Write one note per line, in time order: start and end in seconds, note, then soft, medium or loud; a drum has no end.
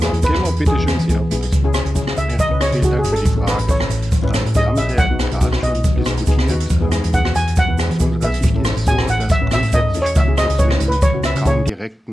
0.00 0.15 B3 medium
0.00 0.15 E4 medium
0.00 0.25 G#4 medium
0.00 0.15 B4 medium
0.00 cross-stick medium
0.00 closed hi-hat medium
0.00 shaker medium
0.12 0.41 E2 medium
0.12 closed hi-hat medium
0.22 0.30 B3 medium
0.22 0.30 E4 medium
0.22 0.30 B4 medium
0.22 0.68 B4 loud
0.22 kick medium
0.22 closed hi-hat medium
0.22 shaker medium
0.34 0.60 B3 medium
0.34 0.60 E4 medium
0.34 0.60 G#4 medium
0.34 cross-stick medium
0.45 0.74 E2 medium
0.45 closed hi-hat medium
0.45 shaker medium
0.56 closed hi-hat medium
0.66 1.71 G#4 medium
0.66 kick loud
0.66 closed hi-hat medium
0.66 shaker medium
0.77 0.97 E2 medium
0.77 0.84 B3 medium
0.77 0.84 E4 medium
0.77 0.84 G#4 medium
0.87 1.01 B3 medium
0.87 1.02 E4 medium
0.87 1.02 G#4 medium
0.87 cross-stick medium
0.87 closed hi-hat medium
0.87 shaker medium
0.99 1.32 E3 medium
0.99 closed hi-hat medium
1.09 1.23 B3 medium
1.09 1.23 E4 medium
1.09 1.23 G#4 medium
1.09 kick medium
1.09 closed hi-hat medium
1.09 shaker medium
1.30 1.50 B1 medium
1.30 1.51 B3 medium
1.30 1.51 E4 medium
1.30 1.51 G#4 medium
1.30 closed hi-hat medium
1.30 shaker medium
1.42 closed hi-hat medium
1.52 1.82 C#2 loud
1.52 kick loud
1.52 closed hi-hat medium
1.52 shaker medium
1.64 1.70 C#4 medium
1.64 1.70 E4 medium
1.64 1.71 G#4 loud
1.73 1.87 C#4 medium
1.73 1.87 E4 medium
1.73 1.88 G#4 medium
1.73 cross-stick medium
1.73 closed hi-hat medium
1.73 shaker medium
1.85 2.13 C#2 medium
1.85 closed hi-hat medium
1.95 2.02 C#4 medium
1.95 2.02 E4 medium
1.95 2.03 G#4 medium
1.95 kick medium
1.95 closed hi-hat medium
1.95 shaker medium
2.07 2.33 C#4 medium
2.07 2.33 E4 medium
2.07 2.33 G#4 medium
2.07 cross-stick medium
2.17 2.46 C#2 medium
2.17 2.40 E5 medium
2.17 closed hi-hat medium
2.17 shaker medium
2.29 closed hi-hat soft
2.39 2.62 D#5 loud
2.39 kick loud
2.39 closed hi-hat medium
2.39 shaker loud
2.50 2.70 C#2 medium
2.50 2.56 C#4 medium
2.50 2.57 E4 medium
2.50 2.57 B4 medium
2.60 2.74 C#4 medium
2.60 2.74 E4 medium
2.60 2.74 G#4 medium
2.60 2.84 C#5 medium
2.60 cross-stick medium
2.60 closed hi-hat medium
2.60 shaker medium
2.72 3.05 C#3 medium
2.72 closed hi-hat medium
2.81 2.95 C#4 medium
2.81 2.96 E4 medium
2.81 2.98 F#4 medium
2.81 2.96 G#4 medium
2.81 kick medium
2.81 closed hi-hat medium
2.81 shaker loud
2.99 3.11 G#4 medium
3.04 3.23 G#1 medium
3.04 3.23 C#4 medium
3.04 3.24 E4 medium
3.04 3.24 G#4 medium
3.04 closed hi-hat medium
3.04 shaker medium
3.12 3.49 A4 medium
3.12 closed hi-hat medium
3.25 3.55 A1 loud
3.25 kick loud
3.25 closed hi-hat medium
3.25 shaker loud
3.36 3.43 C#4 medium
3.36 3.43 E4 medium
3.36 3.43 A4 medium
3.47 3.60 C#4 medium
3.47 3.61 E4 medium
3.47 3.61 A4 medium
3.47 3.68 B4 medium
3.47 cross-stick medium
3.47 closed hi-hat medium
3.47 shaker medium
3.58 3.86 A1 medium
3.58 closed hi-hat medium
3.68 3.75 C#4 medium
3.68 3.76 E4 medium
3.68 3.76 A4 medium
3.68 3.90 C#5 medium
3.68 kick medium
3.68 closed hi-hat medium
3.68 shaker loud
3.80 4.06 C#4 medium
3.80 4.06 E4 medium
3.80 4.06 A4 medium
3.80 cross-stick medium
3.89 4.19 A1 medium
3.89 closed hi-hat medium
3.89 shaker medium
4.02 closed hi-hat medium
4.12 kick loud
4.12 closed hi-hat medium
4.12 shaker loud
4.23 4.42 A1 medium
4.23 4.29 C#4 medium
4.23 4.29 E4 medium
4.23 4.30 B4 loud
4.33 4.47 C#4 medium
4.33 4.47 E4 medium
4.33 4.48 A4 loud
4.33 cross-stick medium
4.33 closed hi-hat medium
4.33 shaker medium
4.44 4.78 A2 medium
4.44 closed hi-hat medium
4.54 4.68 C#4 medium
4.54 4.69 E4 medium
4.54 4.69 G#4 medium
4.54 4.78 D#5 medium
4.54 kick medium
4.54 closed hi-hat medium
4.54 shaker loud
4.76 4.96 A#1 medium
4.76 4.97 C#4 medium
4.76 4.97 E4 medium
4.76 4.97 G#4 medium
4.76 4.99 E5 medium
4.76 closed hi-hat medium
4.76 shaker medium
4.88 closed hi-hat medium
4.98 5.27 B1 medium
4.98 5.65 F#5 loud
4.98 kick loud
4.98 closed hi-hat medium
4.98 shaker medium
5.10 5.16 B3 medium
5.10 5.16 D#4 medium
5.10 5.17 F#4 medium
5.19 5.33 B3 medium
5.19 5.34 D#4 medium
5.19 5.34 G#4 medium
5.19 cross-stick medium
5.19 closed hi-hat medium
5.19 shaker medium
5.31 5.60 B1 medium
5.31 closed hi-hat medium
5.41 5.48 B3 medium
5.41 5.48 D#4 medium
5.41 5.49 F#4 medium
5.41 kick loud
5.41 closed hi-hat medium
5.41 shaker medium
5.52 5.79 B3 medium
5.52 5.79 D#4 medium
5.52 5.79 F#4 medium
5.52 cross-stick medium
5.63 5.92 B1 medium
5.63 6.03 D#5 medium
5.63 closed hi-hat medium
5.74 closed hi-hat medium
5.84 kick loud
5.84 closed hi-hat medium
5.84 shaker loud
5.95 6.05 B1 medium
5.95 6.02 B3 medium
5.95 6.02 D#4 medium
5.95 6.03 F#4 medium
6.05 6.26 B1 medium
6.05 6.20 B3 medium
6.05 6.20 D#4 medium
6.05 6.20 G#4 medium
6.05 cross-stick medium
6.05 closed hi-hat medium
6.05 shaker medium
6.17 closed hi-hat medium
6.26 6.47 C#2 medium
6.26 6.41 B3 medium
6.26 6.41 D#4 medium
6.26 6.42 G#4 loud
6.26 kick loud
6.26 closed hi-hat medium
6.26 shaker medium
6.39 cross-stick medium
6.48 6.69 D#2 medium
6.48 6.69 B3 medium
6.48 6.69 D#4 medium
6.48 6.69 F#4 medium
6.48 closed hi-hat medium
6.48 shaker medium
6.60 closed hi-hat medium
6.70 7.00 E2 loud
6.70 kick loud
6.70 closed hi-hat medium
6.70 shaker medium
6.81 6.88 B3 medium
6.81 6.88 E4 medium
6.81 6.88 G#4 medium
6.91 7.05 B3 medium
6.91 7.06 E4 medium
6.91 7.06 G#4 medium
6.91 cross-stick medium
6.91 closed hi-hat medium
6.91 shaker medium
7.04 7.32 E2 medium
7.04 closed hi-hat medium
7.13 7.20 B3 medium
7.13 7.21 E4 medium
7.13 7.21 G#4 medium
7.13 7.34 F#5 medium
7.13 kick loud
7.13 closed hi-hat medium
7.13 shaker medium
7.24 7.50 B3 medium
7.24 7.50 E4 medium
7.24 7.51 F#4 medium
7.24 cross-stick medium
7.35 7.65 E2 medium
7.35 7.58 G#5 medium
7.35 closed hi-hat medium
7.35 shaker medium
7.47 closed hi-hat medium
7.56 8.25 F#5 loud
7.56 kick loud
7.56 closed hi-hat medium
7.56 shaker medium
7.67 7.88 E2 medium
7.67 7.74 B3 medium
7.67 7.75 E4 medium
7.67 7.75 B4 medium
7.77 7.92 B3 medium
7.77 7.92 E4 medium
7.77 7.92 G#4 medium
7.77 cross-stick medium
7.77 closed hi-hat medium
7.77 shaker medium
7.90 8.24 E3 medium
7.90 closed hi-hat medium
7.99 8.13 B3 medium
7.99 8.14 E4 medium
7.99 8.14 G#4 medium
7.99 kick medium
7.99 closed hi-hat medium
7.99 shaker medium
8.21 8.41 B1 medium
8.21 8.41 B3 medium
8.21 8.42 E4 medium
8.21 8.42 G#4 medium
8.21 8.63 E5 medium
8.21 closed hi-hat medium
8.21 shaker medium
8.34 closed hi-hat medium
8.43 8.73 A1 loud
8.43 kick loud
8.43 closed hi-hat medium
8.43 shaker loud
8.55 8.61 C#4 medium
8.55 8.61 E4 medium
8.55 8.62 A4 medium
8.64 8.79 C#4 medium
8.64 8.79 E4 medium
8.64 8.79 A4 medium
8.64 cross-stick medium
8.64 closed hi-hat medium
8.64 shaker medium
8.77 9.05 A1 medium
8.77 closed hi-hat medium
8.86 8.94 C#4 medium
8.86 8.94 E4 medium
8.86 8.94 G#4 medium
8.86 9.10 G#5 loud
8.86 kick medium
8.86 closed hi-hat medium
8.86 shaker medium
8.98 9.24 C#4 medium
8.98 9.24 E4 medium
8.98 9.25 A4 medium
8.98 cross-stick medium
9.08 9.37 A1 medium
9.08 9.31 F#5 loud
9.08 closed hi-hat medium
9.08 shaker medium
9.20 closed hi-hat medium
9.29 9.52 E5 loud
9.29 kick loud
9.29 closed hi-hat medium
9.29 shaker medium
9.41 9.60 A1 medium
9.41 9.47 C#4 medium
9.41 9.48 E4 medium
9.41 9.48 B4 medium
9.51 9.65 C#4 medium
9.51 9.65 E4 medium
9.51 9.66 A4 medium
9.51 9.75 E5 loud
9.51 cross-stick medium
9.51 closed hi-hat medium
9.51 shaker medium
9.63 9.94 A2 medium
9.63 closed hi-hat medium
9.72 9.86 C#4 medium
9.72 9.87 E4 medium
9.72 9.87 A4 medium
9.72 10.03 D#5 loud
9.72 kick medium
9.72 closed hi-hat medium
9.72 shaker loud
9.94 10.13 E2 medium
9.94 10.14 C#4 medium
9.94 10.15 E4 medium
9.94 10.15 A4 medium
9.94 closed hi-hat medium
9.94 shaker medium
10.02 10.17 C#5 loud
10.02 closed hi-hat medium
10.15 10.45 C#2 loud
10.15 10.39 E5 medium
10.15 kick loud
10.15 closed hi-hat medium
10.15 shaker loud
10.27 10.33 C#4 medium
10.27 10.34 E4 medium
10.27 10.34 G#4 medium
10.37 10.51 C#4 medium
10.37 10.52 E4 medium
10.37 10.52 G#4 medium
10.37 10.60 D#5 medium
10.37 cross-stick medium
10.37 closed hi-hat medium
10.37 shaker medium
10.49 10.77 C#2 loud
10.49 closed hi-hat medium
10.59 10.66 C#4 medium
10.59 10.66 E4 medium
10.59 10.67 B4 medium
10.59 10.86 C#5 medium
10.59 kick medium
10.59 closed hi-hat medium
10.59 shaker medium
10.70 10.96 C#4 medium
10.70 10.97 E4 medium
10.70 10.97 B4 medium
10.70 cross-stick medium
10.80 11.10 C#2 loud
10.80 closed hi-hat medium
10.80 shaker medium
10.88 11.02 B4 medium
10.88 closed hi-hat medium
11.02 11.25 C#5 loud
11.02 kick loud
11.02 closed hi-hat medium
11.02 shaker loud
11.13 11.32 C#2 loud
11.13 11.20 C#4 medium
11.13 11.20 E4 medium
11.13 11.20 F#4 medium
11.23 11.37 C#4 medium
11.23 11.37 E4 medium
11.23 11.38 B4 medium
11.23 11.47 E5 medium
11.23 cross-stick medium
11.23 closed hi-hat medium
11.23 shaker medium
11.35 11.68 C#3 medium
11.35 closed hi-hat medium
11.45 11.59 C#4 medium
11.45 11.59 E4 medium
11.45 11.59 G#4 medium
11.45 11.69 C#5 medium
11.45 kick medium
11.45 closed hi-hat medium
11.45 shaker medium
11.66 11.69 C#4 medium